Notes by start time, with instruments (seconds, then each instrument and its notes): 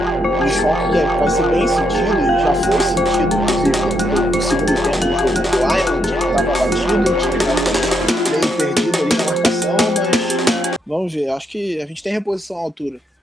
Already playing: wobble bass F1, ambient pad F4 A#4 G5
0.07 synth bell G4
0.24 synth bell C5
0.41 synth bell G4
0.58 synth bell G#4
0.75 synth bell C5
0.93 synth bell G4
1.10 synth bell C5
1.27 synth bell F4
1.44 synth bell F4
1.61 synth bell C5
1.78 synth bell G4
1.95 synth bell G#4
2.12 synth bell G4
2.29 synth bell F5
2.46 synth bell G4
2.63 wobble bass F1, ambient pad G#3, synth bell F4, closed hi-hat
2.72 snare
2.80 synth bell G4, snare, closed hi-hat
2.89 closed hi-hat
2.97 synth bell C5, closed hi-hat
3.06 snare
3.14 synth bell F4, closed hi-hat
3.31 synth bell G#4, closed hi-hat
3.48 synth bell C5, snare, closed hi-hat
3.65 synth bell G4, closed hi-hat
3.74 snare, closed hi-hat
3.82 synth bell C5
3.91 closed hi-hat
3.99 synth bell F4, closed hi-hat
4.16 synth bell F4, closed hi-hat
4.33 synth bell C5, closed hi-hat
4.50 synth bell G4, closed hi-hat
4.59 closed hi-hat
4.68 synth bell G#4, closed hi-hat
4.76 snare
4.85 synth bell G4, closed hi-hat
4.93 snare
5.02 synth bell F5, closed hi-hat
5.19 synth bell G4, closed hi-hat
5.27 snare
5.36 synth bell F4, ambient pad C5, closed hi-hat, riser
5.44 snare
5.53 synth bell G4, snare, closed hi-hat
5.61 closed hi-hat
5.70 synth bell C5, closed hi-hat
5.78 snare
5.87 synth bell F4, closed hi-hat
6.04 synth bell G#4, closed hi-hat
6.21 synth bell C5, closed hi-hat
6.38 synth bell G4, closed hi-hat
6.55 synth bell C5, snare, open hi-hat
6.72 synth bell F4, closed hi-hat
6.89 synth bell F4, closed hi-hat
7.06 synth bell C5, closed hi-hat
7.23 synth bell G4, closed hi-hat
7.32 closed hi-hat
7.40 synth bell G#4, snare, closed hi-hat
7.49 snare
7.57 synth bell G#4, snare, closed hi-hat
7.66 snare, closed hi-hat
7.74 synth bell G4, snare, closed hi-hat
7.83 snare, closed hi-hat
7.91 synth bell C5, snare, closed hi-hat
8.00 snare
8.08 synth bell F4, ambient pad F4 C5 G5, snare, closed hi-hat, riser
8.17 snare
8.25 synth bell G4, snare, closed hi-hat
8.34 closed hi-hat
8.43 synth bell C5, snare, closed hi-hat
8.51 snare
8.60 synth bell F4, closed hi-hat
8.77 synth bell G#4, snare, closed hi-hat
8.94 synth bell C5, snare, closed hi-hat
9.11 synth bell G4, snare, closed hi-hat
9.19 snare, closed hi-hat
9.28 synth bell C5, closed hi-hat
9.36 closed hi-hat
9.45 synth bell F4, snare, closed hi-hat
9.62 synth bell F4, closed hi-hat
9.79 synth bell C5, snare, closed hi-hat
9.96 synth bell G4, closed hi-hat
10.05 closed hi-hat
10.13 synth bell G#4, snare, closed hi-hat
10.22 snare
10.30 synth bell G4, closed hi-hat
10.39 snare
10.47 synth bell F5, snare, closed hi-hat
10.64 synth bell G4, closed hi-hat
10.73 snare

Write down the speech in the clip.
um desfalque que é, vai ser bem sentido, já foi sentido, inclusive, no segundo tempo do jogo contra o Lions, o time estava abatido, o time estava meio perdido ali na marcação, mas vamos ver, acho que a gente tem reposição à altura.